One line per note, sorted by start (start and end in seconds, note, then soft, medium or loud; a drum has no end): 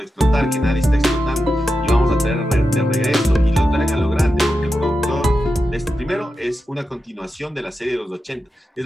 0.20 0.41 A1 loud
0.20 0.83 C3 loud
0.20 3.53 A3 medium
0.20 0.40 A3 medium
0.20 3.53 C5 medium
0.20 3.53 E5 medium
0.20 1.01 A5 loud
0.20 kick loud
0.20 closed hi-hat medium
0.42 0.81 C4 medium
0.52 closed hi-hat medium
0.63 0.83 A1 loud
0.63 1.68 E3 medium
0.83 1.85 A1 loud
0.83 1.03 C3 medium
0.83 1.02 D4 medium
0.83 kick loud
0.83 closed hi-hat medium
1.04 1.24 C3 medium
1.04 1.34 E4 medium
1.04 1.44 C6 loud
1.04 snare loud
1.04 closed hi-hat medium
1.25 1.87 C3 medium
1.36 1.46 F4 medium
1.36 closed hi-hat medium
1.46 1.86 E4 medium
1.46 1.66 C5 loud
1.46 1.66 B5 medium
1.67 2.72 C5 medium
1.67 1.87 A5 medium
1.67 cross-stick medium
1.67 closed hi-hat medium
1.88 2.09 A1 loud
1.88 2.51 C3 medium
1.88 2.08 F4 loud
1.88 2.28 C6 loud
1.88 kick loud
1.88 closed hi-hat medium
2.10 2.30 A1 loud
2.10 2.49 E4 medium
2.20 closed hi-hat medium
2.31 3.35 E3 medium
2.51 3.22 A2 loud
2.51 2.72 C3 medium
2.51 2.70 D4 medium
2.51 kick loud
2.51 closed hi-hat medium
2.73 2.92 C3 medium
2.73 3.02 C4 medium
2.73 closed hi-hat medium
2.93 3.56 C3 medium
2.93 closed hi-hat medium
3.04 3.14 D4 medium
3.04 closed hi-hat medium
3.14 3.54 E4 medium
3.14 3.35 C5 loud
3.14 snare loud
3.25 3.35 A1 loud
3.25 kick loud
3.25 closed hi-hat medium
3.35 3.55 A1 loud
3.35 3.57 C5 medium
3.35 kick loud
3.35 cross-stick medium
3.56 3.97 D2 loud
3.56 4.18 D3 loud
3.56 5.23 D3 medium
3.56 5.23 F3 medium
3.56 5.23 D4 medium
3.56 3.75 D4 medium
3.56 4.36 A5 loud
3.56 kick loud
3.56 closed hi-hat medium
3.78 4.17 E4 medium
3.88 closed hi-hat medium
3.98 4.18 D2 loud
3.98 5.03 F3 medium
4.19 5.20 D2 loud
4.19 4.39 D3 medium
4.19 4.38 F4 medium
4.19 kick loud
4.19 closed hi-hat medium
4.40 4.60 D3 medium
4.40 4.70 G#4 loud
4.40 4.80 C6 medium
4.40 snare loud
4.40 closed hi-hat medium
4.61 5.24 D3 medium
4.72 4.81 A4 medium
4.72 closed hi-hat medium
4.82 5.22 F4 medium
4.82 5.02 D5 loud
4.82 5.02 B5 medium
5.03 5.24 D5 medium
5.03 5.23 A5 medium
5.03 cross-stick medium
5.03 closed hi-hat medium
5.24 5.44 E1 loud
5.24 6.29 B2 loud
5.24 6.90 G#3 medium
5.24 6.90 G#4 medium
5.24 5.43 G#4 loud
5.24 6.90 B4 medium
5.24 6.90 E5 medium
5.24 5.63 B5 loud
5.24 kick loud
5.24 closed hi-hat medium
5.45 5.55 E1 loud
5.45 5.85 F4 loud
5.56 5.86 E1 loud
5.56 kick loud
5.56 closed hi-hat medium
5.65 6.71 E3 medium
5.87 6.08 E1 loud
5.87 6.06 E4 medium
5.87 kick loud
5.87 cross-stick loud
5.87 closed hi-hat medium
6.08 6.38 D4 loud
6.08 6.48 E6 medium
6.40 6.69 C4 medium
6.50 6.70 B4 loud
6.50 6.70 D6 medium
6.71 6.90 B3 medium
6.71 6.92 B4 medium
6.71 6.91 E6 medium